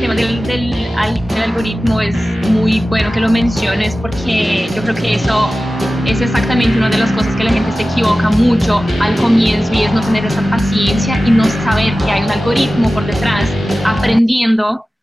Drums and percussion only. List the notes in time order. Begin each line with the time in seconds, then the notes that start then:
0.16 snare, floor tom, tambourine
0.44 floor tom, tambourine
0.72 kick, floor tom, tambourine
1.00 floor tom, tambourine
1.16 kick
1.29 snare, floor tom, tambourine
1.58 floor tom, tambourine
1.87 kick, floor tom, tambourine
2.15 floor tom
2.42 snare, floor tom, tambourine
2.71 floor tom, tambourine
3.00 kick, floor tom
3.28 floor tom, tambourine
3.42 kick
3.56 snare, floor tom, tambourine
3.84 floor tom, tambourine
4.12 kick, snare, tambourine
4.28 snare
4.42 snare
4.56 snare
4.68 snare, tambourine
4.84 snare
4.95 snare, tambourine
5.12 snare
5.24 kick, snare, crash
5.51 ride, tambourine
5.80 snare, ride, tambourine
6.08 kick, ride
6.35 kick, snare, ride, tambourine
6.63 kick, ride, tambourine
6.92 snare, ride, tambourine
7.20 kick, ride, tambourine
7.49 kick, snare, ride
7.76 ride, tambourine
8.04 snare, ride, tambourine
8.32 kick, ride, tambourine
8.60 kick, snare, ride, tambourine
8.88 kick, ride, tambourine
9.17 snare, ride, tambourine
9.46 kick, ride, tambourine
9.74 kick, snare, ride
10.02 ride, tambourine
10.29 snare, ride, tambourine
10.58 kick, ride, tambourine
10.87 kick, snare, ride, tambourine
11.15 kick, ride
11.43 snare, ride, tambourine
11.71 kick, ride, tambourine
12.00 kick, snare, ride, tambourine
12.28 ride, tambourine
12.56 snare, ride, tambourine
12.84 kick, ride, tambourine
13.12 kick, snare, ride, tambourine
13.41 kick, ride, tambourine
13.69 snare, ride, tambourine
13.97 kick, ride, tambourine